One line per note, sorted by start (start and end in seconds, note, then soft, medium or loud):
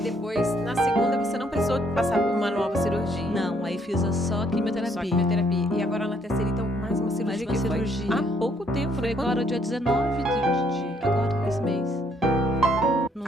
0.00 0.19 F3 soft
0.00 0.20 G#3 soft
0.00 0.20 D#4 medium
0.36 0.88 A#1 medium
0.36 0.75 G#4 medium
0.36 0.78 D#5 medium
0.77 0.96 A#4 medium
0.77 0.95 G5 loud
0.96 1.38 G#3 medium
0.96 1.38 A#3 soft
0.96 1.38 C#4 medium
0.96 1.53 G#4 medium
0.96 1.57 F5 medium
1.55 2.07 F1 medium
1.55 1.94 G#4 medium
1.55 1.93 D#5 medium
1.96 2.15 F4 medium
1.96 2.15 C#5 medium
2.15 2.57 G#3 medium
2.15 2.57 A#3 soft
2.15 2.57 C#4 medium
2.15 2.53 G#4 medium
2.15 2.56 F5 medium
2.56 2.74 G4 medium
2.56 2.73 D#5 medium
2.75 3.26 F1 medium
2.75 4.90 F4 medium
2.75 4.88 C#5 medium
3.34 3.76 G#3 soft
3.34 3.76 A#3 soft
3.34 3.76 C#4 medium
3.94 4.45 F1 medium
3.94 4.45 F2 medium
4.52 4.94 G#3 medium
4.52 4.94 A#3 soft
4.52 4.94 C#4 medium
5.11 5.63 F2 medium
5.11 5.63 F3 medium
5.70 6.12 F3 medium
5.70 6.13 G#3 soft
5.70 6.13 D#4 medium
6.30 6.81 C2 medium
6.90 7.31 F3 medium
6.90 7.32 G#3 soft
6.90 7.32 D#4 medium
7.49 8.00 C2 medium
8.08 8.50 F3 medium
8.08 8.50 G#3 soft
8.08 8.50 D#4 medium
8.68 9.19 C2 medium
9.26 9.68 F3 soft
9.26 9.68 G#3 soft
9.26 9.69 D#4 medium
9.86 10.37 C#2 medium
9.86 10.24 G#4 medium
9.86 10.27 F5 medium
10.25 10.44 B4 medium
10.25 10.43 G#5 medium
10.43 10.86 F3 medium
10.43 10.87 B3 soft
10.43 10.87 C#4 medium
10.43 11.00 B4 medium
10.43 10.99 G5 medium
11.03 11.55 G#1 medium
11.03 11.44 F5 medium
11.07 11.43 G#4 medium
11.43 11.62 G4 medium
11.43 11.61 D#5 medium
11.63 12.05 F3 medium
11.63 12.05 B3 soft
11.63 12.05 C#4 medium
12.22 12.74 C2 medium
12.22 12.74 E3 medium
12.22 12.60 A#4 medium
12.22 12.63 G5 medium
12.63 12.77 E5 medium
12.63 12.77 C6 loud
12.77 12.81 A5 medium
12.81 13.08 E3 medium
12.81 13.08 A#3 soft
12.81 13.08 C4 soft
12.81 13.08 C#4 medium
12.81 13.08 C#5 medium
12.81 13.08 A#5 medium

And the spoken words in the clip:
depois, na segunda, você não precisou passar por uma nova cirurgia. Não, aí fiz a só quimioterapia. Só quimioterapia. E agora na terceira, então, mais uma cirurgia. uma que foi cirurgia. há pouco tempo. Foi né? Agora dia 19 de, de, de- agora, esse mês. Não